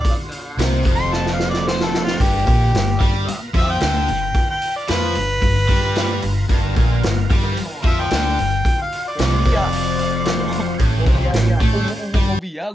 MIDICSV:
0, 0, Header, 1, 8, 480
1, 0, Start_track
1, 0, Tempo, 537153
1, 51, Time_signature, 4, 2, 24, 8
1, 11073, End_track
2, 0, Start_track
2, 0, Title_t, "Harmonica"
2, 0, Program_c, 0, 22
2, 0, Note_on_c, 0, 74, 90
2, 125, Note_off_c, 0, 74, 0
2, 855, Note_on_c, 0, 84, 96
2, 1015, Note_on_c, 0, 81, 84
2, 1029, Note_off_c, 0, 84, 0
2, 1169, Note_off_c, 0, 81, 0
2, 1190, Note_on_c, 0, 77, 85
2, 1336, Note_off_c, 0, 77, 0
2, 1340, Note_on_c, 0, 74, 82
2, 1498, Note_on_c, 0, 72, 89
2, 1511, Note_off_c, 0, 74, 0
2, 1644, Note_on_c, 0, 69, 82
2, 1658, Note_off_c, 0, 72, 0
2, 1803, Note_off_c, 0, 69, 0
2, 1822, Note_on_c, 0, 65, 88
2, 1979, Note_on_c, 0, 67, 99
2, 1992, Note_off_c, 0, 65, 0
2, 2907, Note_off_c, 0, 67, 0
2, 3192, Note_on_c, 0, 76, 94
2, 3311, Note_on_c, 0, 79, 88
2, 3324, Note_off_c, 0, 76, 0
2, 4000, Note_off_c, 0, 79, 0
2, 4023, Note_on_c, 0, 79, 98
2, 4251, Note_off_c, 0, 79, 0
2, 4255, Note_on_c, 0, 74, 88
2, 4380, Note_on_c, 0, 71, 122
2, 4394, Note_off_c, 0, 74, 0
2, 5781, Note_off_c, 0, 71, 0
2, 7031, Note_on_c, 0, 76, 99
2, 7151, Note_on_c, 0, 79, 90
2, 7165, Note_off_c, 0, 76, 0
2, 7842, Note_off_c, 0, 79, 0
2, 7879, Note_on_c, 0, 77, 92
2, 8100, Note_off_c, 0, 77, 0
2, 8112, Note_on_c, 0, 74, 82
2, 8215, Note_off_c, 0, 74, 0
2, 8246, Note_on_c, 0, 74, 100
2, 9634, Note_off_c, 0, 74, 0
2, 11073, End_track
3, 0, Start_track
3, 0, Title_t, "Tonewheel organ"
3, 0, Program_c, 1, 16
3, 0, Note_on_c, 1, 65, 73
3, 0, Note_on_c, 1, 66, 70
3, 0, Note_on_c, 1, 72, 72
3, 1937, Note_off_c, 1, 72, 0
3, 1940, Note_off_c, 1, 65, 0
3, 1940, Note_off_c, 1, 66, 0
3, 1981, Note_on_c, 1, 72, 61
3, 1982, Note_on_c, 1, 71, 59
3, 1985, Note_on_c, 1, 66, 60
3, 2128, Note_off_c, 1, 71, 0
3, 2128, Note_on_c, 1, 82, 65
3, 2132, Note_on_c, 1, 65, 70
3, 2136, Note_off_c, 1, 72, 0
3, 2138, Note_off_c, 1, 66, 0
3, 2139, Note_on_c, 1, 71, 64
3, 5776, Note_off_c, 1, 82, 0
3, 5778, Note_off_c, 1, 65, 0
3, 5781, Note_off_c, 1, 71, 0
3, 5808, Note_on_c, 1, 59, 69
3, 5816, Note_on_c, 1, 70, 65
3, 5818, Note_on_c, 1, 65, 71
3, 7712, Note_off_c, 1, 59, 0
3, 7716, Note_off_c, 1, 70, 0
3, 7717, Note_off_c, 1, 65, 0
3, 7740, Note_on_c, 1, 66, 66
3, 7751, Note_on_c, 1, 72, 65
3, 7752, Note_on_c, 1, 65, 65
3, 9624, Note_off_c, 1, 72, 0
3, 9635, Note_on_c, 1, 61, 64
3, 9635, Note_on_c, 1, 72, 66
3, 9638, Note_off_c, 1, 66, 0
3, 9638, Note_on_c, 1, 67, 70
3, 9644, Note_off_c, 1, 65, 0
3, 11073, Note_off_c, 1, 61, 0
3, 11073, Note_off_c, 1, 67, 0
3, 11073, Note_off_c, 1, 72, 0
3, 11073, End_track
4, 0, Start_track
4, 0, Title_t, "Overdriven electric guitar"
4, 0, Program_c, 2, 29
4, 527, Note_on_c, 2, 48, 101
4, 762, Note_off_c, 2, 48, 0
4, 768, Note_on_c, 2, 41, 95
4, 1963, Note_off_c, 2, 41, 0
4, 1972, Note_on_c, 2, 43, 96
4, 2199, Note_off_c, 2, 43, 0
4, 2202, Note_on_c, 2, 46, 90
4, 2440, Note_off_c, 2, 46, 0
4, 2450, Note_on_c, 2, 43, 66
4, 2643, Note_off_c, 2, 43, 0
4, 2684, Note_on_c, 2, 55, 93
4, 2921, Note_off_c, 2, 55, 0
4, 3172, Note_on_c, 2, 53, 97
4, 3405, Note_off_c, 2, 53, 0
4, 3415, Note_on_c, 2, 50, 91
4, 3641, Note_on_c, 2, 43, 60
4, 3647, Note_off_c, 2, 50, 0
4, 3839, Note_off_c, 2, 43, 0
4, 4367, Note_on_c, 2, 53, 100
4, 4595, Note_on_c, 2, 43, 67
4, 4602, Note_off_c, 2, 53, 0
4, 4796, Note_off_c, 2, 43, 0
4, 4844, Note_on_c, 2, 43, 73
4, 5041, Note_off_c, 2, 43, 0
4, 5079, Note_on_c, 2, 55, 99
4, 5559, Note_off_c, 2, 55, 0
4, 5563, Note_on_c, 2, 43, 66
4, 5760, Note_off_c, 2, 43, 0
4, 5800, Note_on_c, 2, 43, 90
4, 6040, Note_off_c, 2, 43, 0
4, 6046, Note_on_c, 2, 46, 84
4, 6283, Note_off_c, 2, 46, 0
4, 6296, Note_on_c, 2, 43, 68
4, 6487, Note_off_c, 2, 43, 0
4, 6531, Note_on_c, 2, 55, 89
4, 6765, Note_off_c, 2, 55, 0
4, 7004, Note_on_c, 2, 53, 101
4, 7242, Note_off_c, 2, 53, 0
4, 7253, Note_on_c, 2, 50, 90
4, 7486, Note_off_c, 2, 50, 0
4, 7493, Note_on_c, 2, 43, 62
4, 7685, Note_off_c, 2, 43, 0
4, 8213, Note_on_c, 2, 48, 95
4, 8446, Note_off_c, 2, 48, 0
4, 8450, Note_on_c, 2, 41, 94
4, 9645, Note_off_c, 2, 41, 0
4, 9649, Note_on_c, 2, 45, 100
4, 9884, Note_off_c, 2, 45, 0
4, 9890, Note_on_c, 2, 48, 84
4, 10120, Note_off_c, 2, 48, 0
4, 10124, Note_on_c, 2, 45, 72
4, 10321, Note_off_c, 2, 45, 0
4, 10372, Note_on_c, 2, 57, 95
4, 10605, Note_off_c, 2, 57, 0
4, 10858, Note_on_c, 2, 55, 94
4, 11073, Note_off_c, 2, 55, 0
4, 11073, End_track
5, 0, Start_track
5, 0, Title_t, "Fingered electric bass"
5, 0, Program_c, 3, 33
5, 512, Note_on_c, 3, 36, 90
5, 744, Note_off_c, 3, 36, 0
5, 756, Note_on_c, 3, 29, 84
5, 1928, Note_off_c, 3, 29, 0
5, 1965, Note_on_c, 3, 31, 90
5, 2192, Note_off_c, 3, 31, 0
5, 2206, Note_on_c, 3, 34, 96
5, 2432, Note_off_c, 3, 34, 0
5, 2441, Note_on_c, 3, 31, 75
5, 2669, Note_off_c, 3, 31, 0
5, 2688, Note_on_c, 3, 43, 89
5, 2913, Note_off_c, 3, 43, 0
5, 3159, Note_on_c, 3, 41, 92
5, 3388, Note_off_c, 3, 41, 0
5, 3413, Note_on_c, 3, 38, 91
5, 3636, Note_off_c, 3, 38, 0
5, 3658, Note_on_c, 3, 31, 72
5, 3878, Note_off_c, 3, 31, 0
5, 4372, Note_on_c, 3, 41, 85
5, 4595, Note_off_c, 3, 41, 0
5, 4619, Note_on_c, 3, 31, 73
5, 4832, Note_off_c, 3, 31, 0
5, 4837, Note_on_c, 3, 31, 70
5, 5068, Note_off_c, 3, 31, 0
5, 5084, Note_on_c, 3, 43, 89
5, 5535, Note_off_c, 3, 43, 0
5, 5572, Note_on_c, 3, 31, 73
5, 5792, Note_off_c, 3, 31, 0
5, 5797, Note_on_c, 3, 31, 93
5, 6028, Note_off_c, 3, 31, 0
5, 6040, Note_on_c, 3, 34, 94
5, 6270, Note_off_c, 3, 34, 0
5, 6291, Note_on_c, 3, 31, 76
5, 6515, Note_off_c, 3, 31, 0
5, 6528, Note_on_c, 3, 43, 87
5, 6754, Note_off_c, 3, 43, 0
5, 7009, Note_on_c, 3, 41, 88
5, 7235, Note_off_c, 3, 41, 0
5, 7255, Note_on_c, 3, 38, 86
5, 7478, Note_off_c, 3, 38, 0
5, 7506, Note_on_c, 3, 31, 76
5, 7724, Note_off_c, 3, 31, 0
5, 8213, Note_on_c, 3, 36, 93
5, 8437, Note_off_c, 3, 36, 0
5, 8446, Note_on_c, 3, 29, 83
5, 9614, Note_off_c, 3, 29, 0
5, 9646, Note_on_c, 3, 33, 90
5, 9873, Note_off_c, 3, 33, 0
5, 9888, Note_on_c, 3, 36, 88
5, 10114, Note_off_c, 3, 36, 0
5, 10131, Note_on_c, 3, 33, 79
5, 10355, Note_off_c, 3, 33, 0
5, 10367, Note_on_c, 3, 45, 80
5, 10593, Note_off_c, 3, 45, 0
5, 10847, Note_on_c, 3, 43, 87
5, 11073, Note_off_c, 3, 43, 0
5, 11073, End_track
6, 0, Start_track
6, 0, Title_t, "Muted fingered electric bass strokes"
6, 2928, Note_on_c, 9, 29, 37
6, 3017, Note_off_c, 9, 29, 0
6, 6785, Note_on_c, 9, 29, 38
6, 6874, Note_off_c, 9, 29, 0
6, 10606, Note_on_c, 9, 29, 37
6, 10695, Note_off_c, 9, 29, 0
6, 11073, End_track
7, 0, Start_track
7, 0, Title_t, "Muted overdriven electric guitar strokes"
7, 2936, Note_on_c, 9, 29, 55
7, 3026, Note_off_c, 9, 29, 0
7, 6775, Note_on_c, 9, 29, 58
7, 6864, Note_off_c, 9, 29, 0
7, 10609, Note_on_c, 9, 29, 58
7, 10699, Note_off_c, 9, 29, 0
7, 11073, End_track
8, 0, Start_track
8, 0, Title_t, "Drums"
8, 43, Note_on_c, 9, 36, 89
8, 47, Note_on_c, 9, 46, 64
8, 132, Note_off_c, 9, 36, 0
8, 136, Note_off_c, 9, 46, 0
8, 283, Note_on_c, 9, 46, 48
8, 373, Note_off_c, 9, 46, 0
8, 528, Note_on_c, 9, 46, 66
8, 537, Note_on_c, 9, 38, 97
8, 618, Note_off_c, 9, 46, 0
8, 627, Note_off_c, 9, 38, 0
8, 762, Note_on_c, 9, 36, 103
8, 762, Note_on_c, 9, 46, 49
8, 851, Note_off_c, 9, 46, 0
8, 852, Note_off_c, 9, 36, 0
8, 1008, Note_on_c, 9, 38, 53
8, 1097, Note_off_c, 9, 38, 0
8, 1128, Note_on_c, 9, 38, 50
8, 1218, Note_off_c, 9, 38, 0
8, 1249, Note_on_c, 9, 38, 65
8, 1338, Note_off_c, 9, 38, 0
8, 1375, Note_on_c, 9, 38, 59
8, 1464, Note_off_c, 9, 38, 0
8, 1497, Note_on_c, 9, 38, 77
8, 1586, Note_off_c, 9, 38, 0
8, 1613, Note_on_c, 9, 38, 67
8, 1702, Note_off_c, 9, 38, 0
8, 1734, Note_on_c, 9, 38, 89
8, 1824, Note_off_c, 9, 38, 0
8, 1854, Note_on_c, 9, 38, 82
8, 1943, Note_off_c, 9, 38, 0
8, 1967, Note_on_c, 9, 36, 96
8, 1971, Note_on_c, 9, 46, 69
8, 2057, Note_off_c, 9, 36, 0
8, 2060, Note_off_c, 9, 46, 0
8, 2208, Note_on_c, 9, 36, 100
8, 2213, Note_on_c, 9, 46, 55
8, 2298, Note_off_c, 9, 36, 0
8, 2303, Note_off_c, 9, 46, 0
8, 2454, Note_on_c, 9, 46, 66
8, 2463, Note_on_c, 9, 38, 98
8, 2543, Note_off_c, 9, 46, 0
8, 2552, Note_off_c, 9, 38, 0
8, 2687, Note_on_c, 9, 36, 93
8, 2691, Note_on_c, 9, 46, 53
8, 2776, Note_off_c, 9, 36, 0
8, 2780, Note_off_c, 9, 46, 0
8, 2933, Note_on_c, 9, 46, 65
8, 3023, Note_off_c, 9, 46, 0
8, 3165, Note_on_c, 9, 36, 96
8, 3165, Note_on_c, 9, 46, 51
8, 3254, Note_off_c, 9, 36, 0
8, 3255, Note_off_c, 9, 46, 0
8, 3400, Note_on_c, 9, 46, 69
8, 3409, Note_on_c, 9, 38, 105
8, 3489, Note_off_c, 9, 46, 0
8, 3498, Note_off_c, 9, 38, 0
8, 3648, Note_on_c, 9, 46, 52
8, 3737, Note_off_c, 9, 46, 0
8, 3884, Note_on_c, 9, 36, 94
8, 3885, Note_on_c, 9, 46, 62
8, 3974, Note_off_c, 9, 36, 0
8, 3975, Note_off_c, 9, 46, 0
8, 4125, Note_on_c, 9, 46, 48
8, 4214, Note_off_c, 9, 46, 0
8, 4361, Note_on_c, 9, 46, 60
8, 4370, Note_on_c, 9, 38, 95
8, 4451, Note_off_c, 9, 46, 0
8, 4460, Note_off_c, 9, 38, 0
8, 4605, Note_on_c, 9, 46, 48
8, 4694, Note_off_c, 9, 46, 0
8, 4843, Note_on_c, 9, 36, 79
8, 4845, Note_on_c, 9, 46, 61
8, 4932, Note_off_c, 9, 36, 0
8, 4934, Note_off_c, 9, 46, 0
8, 5083, Note_on_c, 9, 36, 95
8, 5086, Note_on_c, 9, 46, 53
8, 5173, Note_off_c, 9, 36, 0
8, 5175, Note_off_c, 9, 46, 0
8, 5322, Note_on_c, 9, 46, 70
8, 5331, Note_on_c, 9, 38, 104
8, 5412, Note_off_c, 9, 46, 0
8, 5421, Note_off_c, 9, 38, 0
8, 5560, Note_on_c, 9, 46, 50
8, 5649, Note_off_c, 9, 46, 0
8, 5801, Note_on_c, 9, 46, 70
8, 5803, Note_on_c, 9, 36, 91
8, 5890, Note_off_c, 9, 46, 0
8, 5892, Note_off_c, 9, 36, 0
8, 6042, Note_on_c, 9, 46, 52
8, 6045, Note_on_c, 9, 36, 96
8, 6131, Note_off_c, 9, 46, 0
8, 6134, Note_off_c, 9, 36, 0
8, 6284, Note_on_c, 9, 46, 69
8, 6293, Note_on_c, 9, 38, 104
8, 6373, Note_off_c, 9, 46, 0
8, 6382, Note_off_c, 9, 38, 0
8, 6527, Note_on_c, 9, 36, 98
8, 6530, Note_on_c, 9, 46, 58
8, 6616, Note_off_c, 9, 36, 0
8, 6619, Note_off_c, 9, 46, 0
8, 6765, Note_on_c, 9, 46, 73
8, 6854, Note_off_c, 9, 46, 0
8, 7004, Note_on_c, 9, 46, 53
8, 7007, Note_on_c, 9, 36, 96
8, 7094, Note_off_c, 9, 46, 0
8, 7096, Note_off_c, 9, 36, 0
8, 7243, Note_on_c, 9, 46, 68
8, 7252, Note_on_c, 9, 38, 112
8, 7332, Note_off_c, 9, 46, 0
8, 7341, Note_off_c, 9, 38, 0
8, 7495, Note_on_c, 9, 46, 53
8, 7584, Note_off_c, 9, 46, 0
8, 7729, Note_on_c, 9, 36, 91
8, 7735, Note_on_c, 9, 46, 64
8, 7819, Note_off_c, 9, 36, 0
8, 7824, Note_off_c, 9, 46, 0
8, 7975, Note_on_c, 9, 46, 50
8, 8065, Note_off_c, 9, 46, 0
8, 8209, Note_on_c, 9, 46, 65
8, 8218, Note_on_c, 9, 38, 99
8, 8299, Note_off_c, 9, 46, 0
8, 8308, Note_off_c, 9, 38, 0
8, 8450, Note_on_c, 9, 36, 100
8, 8453, Note_on_c, 9, 46, 49
8, 8539, Note_off_c, 9, 36, 0
8, 8543, Note_off_c, 9, 46, 0
8, 8692, Note_on_c, 9, 46, 66
8, 8781, Note_off_c, 9, 46, 0
8, 8927, Note_on_c, 9, 46, 52
8, 9017, Note_off_c, 9, 46, 0
8, 9164, Note_on_c, 9, 46, 73
8, 9172, Note_on_c, 9, 38, 104
8, 9253, Note_off_c, 9, 46, 0
8, 9262, Note_off_c, 9, 38, 0
8, 9404, Note_on_c, 9, 46, 52
8, 9493, Note_off_c, 9, 46, 0
8, 9646, Note_on_c, 9, 46, 64
8, 9649, Note_on_c, 9, 36, 87
8, 9735, Note_off_c, 9, 46, 0
8, 9738, Note_off_c, 9, 36, 0
8, 9887, Note_on_c, 9, 36, 96
8, 9887, Note_on_c, 9, 46, 49
8, 9977, Note_off_c, 9, 36, 0
8, 9977, Note_off_c, 9, 46, 0
8, 10129, Note_on_c, 9, 46, 68
8, 10138, Note_on_c, 9, 38, 98
8, 10219, Note_off_c, 9, 46, 0
8, 10228, Note_off_c, 9, 38, 0
8, 10370, Note_on_c, 9, 36, 99
8, 10373, Note_on_c, 9, 46, 54
8, 10459, Note_off_c, 9, 36, 0
8, 10462, Note_off_c, 9, 46, 0
8, 10614, Note_on_c, 9, 46, 71
8, 10703, Note_off_c, 9, 46, 0
8, 10849, Note_on_c, 9, 36, 100
8, 10850, Note_on_c, 9, 46, 51
8, 10938, Note_off_c, 9, 36, 0
8, 10939, Note_off_c, 9, 46, 0
8, 11073, End_track
0, 0, End_of_file